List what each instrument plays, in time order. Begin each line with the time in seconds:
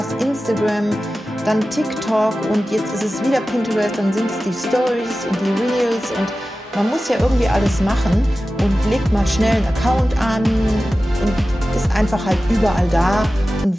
Already playing: analog synth pad E3 C4 A4 C5, riser
0.10 grand piano A2 E3 A3 C4 E4, supersaw synth C4 E4 A4 C5 E5, closed hi-hat, shaker
0.22 kick, snare, closed hi-hat, shaker
0.34 shaker
0.45 supersaw synth C4 E4 A4 C5 E5, open hi-hat, shaker
0.56 grand piano A2 E3 A3 C4 E4, closed hi-hat, shaker
0.68 kick, snare, closed hi-hat, shaker
0.80 shaker
0.91 grand piano A2 E3 A3 C4 E4, supersaw synth C4 E4 A4 C5 G5, open hi-hat, shaker
1.03 closed hi-hat, shaker
1.15 kick, snare, closed hi-hat, shaker
1.26 grand piano A2 E3 A3 C4 E4, supersaw synth C4 E4 A4 C5 G5, shaker
1.38 open hi-hat, shaker
1.50 closed hi-hat, shaker
1.61 grand piano E3 G3 C4 E4, supersaw synth C4 E4 G4 C5 E5, analog synth pad G4, kick, snare, closed hi-hat, shaker
1.73 shaker
1.85 open hi-hat, shaker
1.96 grand piano E3 G3 C4 E4, supersaw synth C4 E4 G4 C5 E5, closed hi-hat, shaker
2.08 kick, snare, closed hi-hat, shaker
2.20 shaker
2.31 supersaw synth C4 E4 G4 C5 E5, open hi-hat, shaker
2.42 grand piano E3 G3 C4 E4, closed hi-hat, shaker
2.54 kick, snare, closed hi-hat, shaker
2.66 shaker
2.77 grand piano E3 G3 C4 E4, supersaw synth C4 E4 G4 C5 G5, open hi-hat, shaker
2.89 closed hi-hat, shaker
3.01 kick, snare, closed hi-hat, shaker
3.12 grand piano E3 G3 C4 E4, supersaw synth C4 E4 G4 C5 G5, shaker
3.24 open hi-hat, shaker
3.36 closed hi-hat, shaker
3.47 grand piano F3 A3 C4 F4, analog synth pad F3 C4 A4, supersaw synth C4 F4 A4 C5 F5, kick, snare, closed hi-hat, shaker
3.59 shaker
3.71 snare, open hi-hat, shaker
3.82 grand piano F3 A3 C4 F4, supersaw synth C4 F4 A4 C5 F5, closed hi-hat, shaker
3.94 kick, snare, closed hi-hat, shaker
4.06 shaker
4.17 supersaw synth C4 F4 A4 C5 F5, snare, open hi-hat, shaker
4.28 grand piano F3 A3 C4 F4, closed hi-hat, shaker
4.40 kick, snare, closed hi-hat, shaker
4.52 shaker
4.63 grand piano F3 A3 C4 F4, supersaw synth C4 F4 A4 C5 G5, snare, open hi-hat, shaker
4.75 closed hi-hat, shaker
4.87 kick, snare, closed hi-hat, shaker
4.98 grand piano F3 A3 C4 F4, supersaw synth C4 F4 A4 C5 G5, shaker
5.10 snare, open hi-hat, shaker
5.22 closed hi-hat, shaker
5.33 grand piano G2 D3 G3 B3 D4, analog synth pad D3 B3 G4 B4, supersaw synth B3 D4 G4 B4 D5, kick, snare, closed hi-hat, shaker
5.45 snare, shaker
5.57 snare, open hi-hat, shaker
5.68 grand piano G2 D3 G3 B3 D4, supersaw synth B3 D4 G4 B4 D5, snare, closed hi-hat, shaker
5.80 kick, snare, closed hi-hat, shaker
5.92 snare, shaker
6.03 supersaw synth B3 D4 G4 B4 D5, snare, open hi-hat, shaker
6.14 grand piano G2 D3 G3 B3 D4, snare, closed hi-hat, shaker
6.73 supersaw synth B3 D4 G4 B4 F5
7.19 detuned saw bass A1, analog synth pad C3 E3 A3 E4, supersaw synth C4 E4 A4 C5 E5, kick, closed hi-hat, crash, impact, shaker
7.31 closed hi-hat, shaker
7.43 open hi-hat, shaker
7.54 detuned saw bass A1, supersaw synth C4 E4 A4 C5 E5, closed hi-hat, shaker
7.66 kick, snare, closed hi-hat, shaker
7.78 closed hi-hat, shaker
7.89 detuned saw bass A1, supersaw synth C4 E4 A4 C5 E5, open hi-hat, shaker
8.01 closed hi-hat, shaker
8.13 kick, closed hi-hat, shaker
8.24 closed hi-hat, shaker
8.36 open hi-hat, shaker
8.47 closed hi-hat, shaker
8.59 detuned saw bass A1, supersaw synth C4 E4 A4 C5 A5, kick, snare, closed hi-hat, shaker
8.71 closed hi-hat, shaker
8.82 open hi-hat, shaker
8.94 closed hi-hat, shaker
9.06 detuned saw bass C2, analog synth pad G3, supersaw synth C4 E4 G4 C5 E5, kick, closed hi-hat, shaker
9.17 closed hi-hat, shaker
9.29 open hi-hat, shaker
9.40 detuned saw bass C2, supersaw synth C4 E4 G4 C5 E5, closed hi-hat, shaker
9.52 kick, snare, closed hi-hat, shaker
9.64 closed hi-hat, shaker
9.75 detuned saw bass C2, supersaw synth C4 E4 G4 C5 E5, open hi-hat, shaker
9.87 closed hi-hat, shaker
9.99 kick, closed hi-hat, shaker
10.10 closed hi-hat, shaker
10.22 snare, open hi-hat, shaker
10.34 closed hi-hat, shaker
10.45 detuned saw bass C2, supersaw synth C4 E4 G4 C5 A5, kick, snare, closed hi-hat, shaker
10.57 closed hi-hat, shaker
10.68 open hi-hat, shaker
10.80 closed hi-hat, shaker
10.92 detuned saw bass F1, analog synth pad C3 F3 A3 F4, supersaw synth C4 F4 A4 C5 F5, kick, closed hi-hat, shaker
11.03 closed hi-hat, shaker
11.15 open hi-hat, shaker
11.26 detuned saw bass F1, supersaw synth C4 F4 A4 C5 F5, closed hi-hat, shaker
11.38 kick, snare, closed hi-hat, shaker
11.50 closed hi-hat, shaker
11.61 detuned saw bass F1, supersaw synth C4 F4 A4 C5 F5, open hi-hat, shaker
11.73 closed hi-hat, shaker
11.85 kick, closed hi-hat, shaker
11.96 closed hi-hat, shaker
12.08 open hi-hat, shaker
12.20 closed hi-hat, shaker
12.31 detuned saw bass F1, supersaw synth C4 F4 A4 C5 A5, kick, snare, closed hi-hat, shaker
12.43 closed hi-hat, shaker
12.54 open hi-hat, shaker
12.66 closed hi-hat, shaker
12.78 detuned saw bass G1, analog synth pad D3 G3 B3 G4, supersaw synth B3 D4 G4 B4 D5, kick, closed hi-hat, shaker
12.89 closed hi-hat, shaker
13.01 open hi-hat, shaker
13.13 detuned saw bass G1, supersaw synth B3 D4 G4 B4 D5, closed hi-hat, shaker
13.24 kick, snare, closed hi-hat, shaker
13.36 closed hi-hat, shaker
13.47 detuned saw bass G1, supersaw synth B3 D4 G4 B4 D5, open hi-hat, shaker
13.59 closed hi-hat, shaker